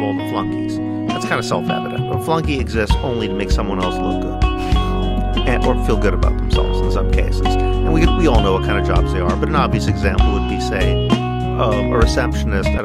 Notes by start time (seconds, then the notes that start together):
Already playing: G#2 F#3 B3 C#4
0.17 B3 D#4
0.47 F#3
0.76 B3
1.06 A#2 F#4, snare
1.24 snare
1.36 A#3
1.52 high tom
1.66 F#3 F#4, high tom
1.97 A#3, mid tom
2.13 mid tom
2.29 F#3
2.44 floor tom
2.59 A#3, floor tom
2.74 floor tom
2.89 F#1 F#3 C#4 D#4 A#4, kick, crash
3.20 D#4, closed hi-hat
3.51 A#4, kick, closed hi-hat
3.80 C#4 F#4, cross-stick, closed hi-hat
4.11 D#4, closed hi-hat
4.42 F#4 A#4, kick, closed hi-hat
4.71 F#1 F#3 G#3 B3 F#4 G#4, kick, closed hi-hat
4.76 F#4
5.02 D#4, closed hi-hat
5.32 G#4, closed hi-hat
5.37 F#4
5.62 B3, cross-stick, closed hi-hat
5.92 D#4 F4, closed hi-hat
6.23 G#4, kick, closed hi-hat
6.52 F#1 F#3 A#3 C#4 F#4 A#4, kick, closed hi-hat
6.83 C#4, closed hi-hat
7.13 F#4, kick, closed hi-hat
7.43 A#3 F#4, cross-stick, closed hi-hat
7.73 C#4, closed hi-hat
8.04 F#4, kick, closed hi-hat
8.34 C#2 C#3 D#4 F4 G#4, kick, closed hi-hat
8.39 F4
8.65 D#4, closed hi-hat
8.96 F4, kick, closed hi-hat
9.25 G#3, snare
9.57 D#4, high tom
9.73 mid tom
9.88 F4, mid tom
10.03 floor tom
10.17 B1 B2 F#4, kick, crash
10.48 B3, closed hi-hat
10.79 B1 D#4 G#4, closed hi-hat
11.10 B3 F#4, snare, closed hi-hat
11.40 F#3, closed hi-hat
11.71 B3 D#4, closed hi-hat
12.01 C#2 C#3, kick, closed hi-hat
12.32 G#3, closed hi-hat
12.62 C#2 D#4, closed hi-hat